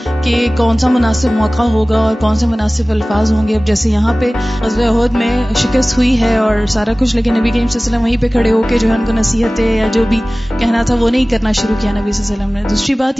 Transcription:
X:1
M:4/4
L:1/16
Q:1/4=112
K:Glyd
V:1 name="Grand piano"
[A,=CDF] z [A,CDF]3 z [A,CDF]2 z [A,CDF]4 z [A,CDF]2- | [A,=CDF]4 z2 [A,CDF]6 z2 [A,CDF] z | [G,B,DF] z [G,B,DF]3 z [G,B,DG]2 z [G,B,DF]4 z [G,B,DF]2- | [G,B,DF]4 z2 [G,B,DF]6 z2 [G,B,DG] z |
[G,B,DE] z [G,B,DG]3 z [G,B,DE]2 z [G,B,DG]4 z [G,B,DE]2- | [G,B,DE]4 z2 [G,B,DG]6 z2 [G,B,DE] z |]
V:2 name="Sub bass" clef=bass
D,,3 D,,4 D,,3 D,,2 D,,4 | D,,3 D,,4 D,,3 D,,2 D,,4 | G,,,3 G,,,4 G,,,3 G,,,2 G,,,4 | G,,,3 G,,,4 G,,,3 G,,,2 G,,,4 |
E,,,3 E,,,4 E,,,3 E,,,2 E,,,4 | E,,,3 E,,,4 E,,,3 E,,,2 E,,,4 |]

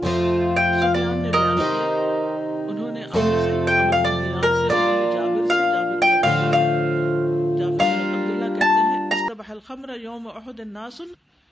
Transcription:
X:1
M:3/4
L:1/16
Q:"Swing" 1/4=116
K:Bb
V:1 name="Mandolin"
z4 g2 f d3 [Be]2- | [Be]6 z6 | z4 g2 f d3 B2 | d6 f4 g2 |
f2 f6 z4 | f6 a4 b2 |]
V:2 name="Twelve-string acoustic guitar"
[F,,C,F,A,CF]12 | [C,E,CEG]12 | [F,,C,F,A,CA]12 | [B,,F,B,DF]12 |
[A,,D,F,A,CF]12 | [G,B,DF]12 |]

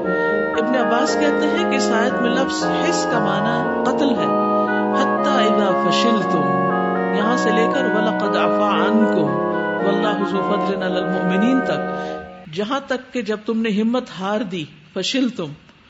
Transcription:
X:1
M:4/4
L:1/16
Q:1/4=117
K:Ebm
V:1 name="Flute"
b8 f8- | f2 z2 g2 a2 b2 c'2 b4 | a4 a4 f4 f4 | g8 ^f4 f4 |
c'8 c'4 a4 | g2 z2 g8- g2 z2 |]
V:2 name="Oboe"
B4 G2 A2 B4 A4 | G4 A4 G6 z2 | e4 c2 d2 e4 d4 | d4 A2 B2 d4 =B4 |
e4 B2 c2 d2 c2 B2 A F | F3 z E8- E2 z2 |]
V:3 name="Clarinet"
E8 =D4 F2 F2 | E8- E2 z2 D4 | E4 E4 F4 F4 | D8 ^D4 D4 |
E8 F2 E2 =D4 | E2 z2 E8- E2 z2 |]
V:4 name="French horn" clef=bass
G,2 A,2 B,4 A,8 | G,2 z2 F,4 E,4 B,4 | A,4 A,4 A,4 A,4 | G,8 ^F,4 F,4 |
A,8 F,4 F,4 | G,2 z2 G,8- G,2 z2 |]
V:5 name="Bassoon" clef=bass
E,,4 E,4 F,,4 A,,4 | E,,2 z2 F,,4 G,,4 F,,4 | C,8 D,8 | B,,8 =B,,8 |
A,,12 B,,4 | E,,12- E,,2 z2 |]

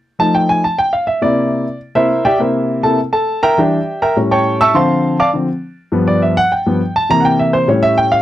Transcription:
X:1
M:4/4
L:1/8
Q:1/4=204
K:Cmix
V:1 name="Grand piano"
z a g _a =a g f e | d4 z [Bce]2 [Gdeg] | [Bce]3 [Aa] z [Aa]2 [Begb] | [Gdeg]3 [Begb] z [^cga^c']2 [eac'e'] |
[cfac']3 [dfad'] z4 | z d e ^f g3 a | b [^fg] e c ^c e g =f |]
V:2 name="Grand piano" clef=bass
z [F,A,_E]3 z4 | [C,B,E]3 z2 [C,B,E] z2 | [C,B,E]3 [C,B,E] z4 | [E,G,D] z3 [A,,G,^C]4 |
[D,F,C]3 z [D,F,C] z3 | [G,,F,=B,]3 z2 [G,,F,B,] z2 | [C,E,B,]4 [A,,G,^C]4 |]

